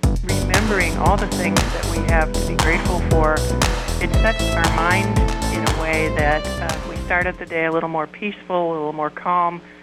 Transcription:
<<
  \new Staff \with { instrumentName = "Violin section" } { \time 4/4 \key g \major \tempo 4 = 117 r1 | r1 | e''4 a'4 a'4. c''8 | d''4 c''2 r4 | }
  \new Staff \with { instrumentName = "Grand piano" } { \time 4/4 \key g \major r8 <g b d' b'>8 r16 <g b d' b'>8. <g b d' b'>8. <g b d' b'>8 r8 <g b e' b'>16~ | <g b e' b'>8 <g b e' b'>8 r16 <g b e' b'>8. <g b e' b'>8. <g b e' b'>8 r8 <a c' e' c''>16~ | <a c' e' c''>8 <a c' e' c''>8 r16 <a c' e' c''>8. <a c' e' c''>8. <a c' e' c''>8 r8 <g c' e' c''>16~ | <g c' e' c''>8 <g c' e' c''>8 r16 <g c' e' c''>8. <g c' e' c''>8. <g c' e' c''>8 r8 <g c' e' c''>16 | }
  \new Staff \with { instrumentName = "Analog synth bass" } { \clef bass \time 4/4 \key g \major g,,16 r16 g,,16 g,,16 g,16 r16 g,,16 g,,16 g,,16 r16 g,,16 g,16 d,,16 r16 g,,16 g,,16 | e,,16 r16 e,,16 e,,16 e,,16 r16 e,,16 e,,16 b,,16 r16 b,,16 b,,16 e,,16 r16 e,,16 e,,16 | a,,16 r16 a,,16 a,,16 a,16 r16 a,,16 a,,16 a,,16 r16 a,,16 a,16 g,,16 r16 a,,16 a,,16 | c,16 r16 c,16 c,16 c,16 r16 c,16 c,16 g,,16 r16 g,,16 g,,16 c,16 r16 c,16 c,16 | }
  \new DrumStaff \with { instrumentName = "Drums" } \drummode { \time 4/4 <hh bd>16 hh16 hho16 hh16 <hc hh bd>16 hh16 hho16 hh16 <hh bd>16 <hc hh>16 hho16 hh16 <hc hh bd>16 hh16 hho16 hh16 | <hh bd>16 hh16 hho16 hh16 <hc hh bd>16 hh16 <hho bd>16 hh16 <hh bd>16 hh16 hho16 hh16 <hc hh bd>16 hh16 hho16 hh16 | <hh bd>16 hh16 hho16 hh16 <hc hh bd>16 hh16 hho16 hh16 <hh bd>16 <hc hh>16 hho16 hh16 <hc hh bd>16 hh16 hho16 hh16 | <hh bd>16 hh16 hho16 hh16 <hc hh bd>16 hh16 <hho bd>16 hh16 <hh bd>16 hh16 hho16 hh16 <hc hh bd>16 hh16 hho16 hh16 | }
>>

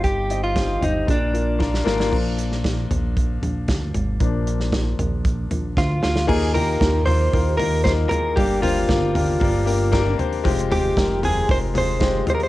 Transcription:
<<
  \new Staff \with { instrumentName = "Clean electric guitar" } { \time 4/4 \key bes \mixolydian \tempo 4 = 115 g'8. f'8. ees'8 d'4. r8 | r1 | r2. f'8 f'8 | aes'8 bes'4 c''4 bes'8 c''8 bes'8 |
g'8 f'2. r8 | r8 g'4 aes'8 c''8 c''4 c''32 bes'32 c''16 | }
  \new Staff \with { instrumentName = "Upright piano" } { \time 4/4 \key bes \mixolydian <c' ees' g' c''>8 <c' ees' g' ees''>8 <c' ees' g' c''>8 <c' ees' g' c''>8 <bes d' f' bes'>8 <bes d' f' bes'>8 <bes d' f' bes'>8 <bes d' f' bes'>8 | r1 | r1 | <bes ees' f' bes'>8 <bes ees' f' g'>8 <bes ees' f' bes'>8 <bes ees' f' bes'>8 <bes ees' f' bes'>8 <bes ees' f' bes'>8 <bes ees' f' bes'>8 <bes ees' f' aes'>8 |
<bes d' g' bes'>8 <bes d' g' c''>8 <bes d' g' bes'>8 <bes d' g' bes'>8 <bes d' g' bes'>8 <bes d' g' bes'>8 <bes d' g' bes'>8 <bes d' g' c''>8 | <aes c' f' g'>8 <aes c' f' g'>8 <aes c' f' bes'>8 <aes c' f' g'>8 <aes c' f' bes'>8 <aes c' f' aes'>8 <aes c' f' g'>8 <aes c' f' g'>8 | }
  \new Staff \with { instrumentName = "Upright piano" } { \clef bass \time 4/4 \key bes \mixolydian g,4 r4 bes,4. r8 | <f bes d'>8 r2. r8 | <f bes d'>8 r2. r8 | ees4. r2 r8 |
g,4. r2 r8 | r1 | }
  \new Staff \with { instrumentName = "Analog synth bass" } { \clef bass \time 4/4 \key bes \mixolydian g,,4. g,,8 bes,,4. aes,,8 | bes,,4. bes,,4 bes,,8 d,8 aes,,8 | bes,,4. bes,,4 bes,,8 d,8 d,8 | ees,4 ees,4 ees,4. r8 |
g,,4 g,,4 g,,4. r8 | f,,4 f,,4 f,,4. r8 | }
  \new DrumStaff \with { instrumentName = "Drums" } \drummode { \time 4/4 <hh bd>8 hh8 <hh bd sn>8 <hh tomfh>8 <hh bd>8 hh8 <bd sn>16 sn16 sn16 sn16 | <cymc bd>8 hh16 sn16 <hh bd sn>8 <hh tomfh>8 <hh bd>8 <hh tomfh>8 <hh bd sn>8 <hh tomfh>8 | <hh bd>8 hh16 sn16 <hh bd sn>8 <hh tomfh>8 <hh bd>8 <hh tomfh>8 <bd sn>8 sn16 sn16 | <cymc bd>8 <hho hhp tomfh>8 <hho hhp bd sn>8 <hho hhp tomfh>8 <hho hhp bd>8 <hho hhp tomfh>8 <hho hhp bd sn>8 <hho hhp tomfh>8 |
<hho hhp bd>8 <hho hhp tomfh>8 <bd sn>8 <hho hhp tomfh>8 <hho hhp bd>8 <hho hhp>8 <hho hhp bd sn>8 <hho hhp tomfh>16 hho16 | <hho hhp bd>16 hhp16 <hho hhp tomfh>8 <hho hhp bd sn>8 <hho hhp tomfh>8 <hho hhp bd>8 <hho hhp tomfh>8 <hho hhp bd sn>8 <hho hhp tomfh>16 hho16 | }
>>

